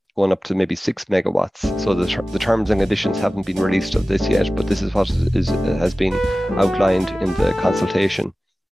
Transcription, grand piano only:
1.63 2.71 A3 soft
1.63 2.71 D4 soft
1.63 2.71 G4 soft
1.63 2.71 C5 soft
1.63 2.71 E5 soft
3.04 3.16 A3 medium
3.04 3.16 D4 soft
3.04 3.16 G4 medium
3.04 3.16 C5 soft
3.04 3.16 E5 medium
3.57 3.79 A3 soft
3.57 3.79 D4 soft
3.57 3.79 G4 soft
3.57 3.79 C5 soft
3.57 3.79 D5 soft
4.20 4.68 A3 soft
4.20 4.69 D4 soft
4.20 4.68 G4 soft
4.20 4.69 C5 soft
4.20 4.69 E5 medium
5.47 5.70 A3 medium
5.47 5.70 D4 medium
5.47 5.70 G4 soft
5.47 5.70 C5 soft
5.47 5.70 E5 medium
6.48 6.61 F#3 medium
6.48 6.60 B3 soft
6.48 6.61 E4 soft
6.48 6.61 A4 soft
6.48 6.61 C5 medium
7.62 7.75 E3 medium
7.62 7.75 A3 soft
7.62 7.75 D4 soft
7.62 7.75 G4 soft
7.62 7.75 B4 medium

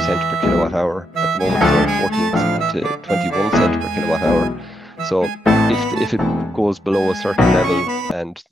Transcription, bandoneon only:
0.00 0.63 E5 medium
1.16 1.37 E5 loud
1.40 1.63 G#5 loud
1.63 1.84 A5 loud
1.87 2.09 G#5 loud
2.12 2.33 A5 loud
2.36 2.57 F5 loud
2.60 2.70 E5 loud
2.84 2.94 D5 medium
3.09 3.29 F5 loud
3.33 3.53 D5 medium
3.56 3.66 E5 loud
3.81 4.47 G#5 medium
4.99 5.10 E5 medium
5.23 5.34 G#5 medium
5.47 5.69 A5 loud
5.72 5.94 B5 loud
5.96 6.06 A5 medium
6.93 7.36 G#5 medium
7.41 7.64 B5 loud
7.63 7.87 C#6 loud
7.88 8.09 B5 loud

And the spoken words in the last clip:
cent per kilowatt hour. At the moment, it's around 14 to 21 cent per kilowatt hour. So if if it goes below a certain level and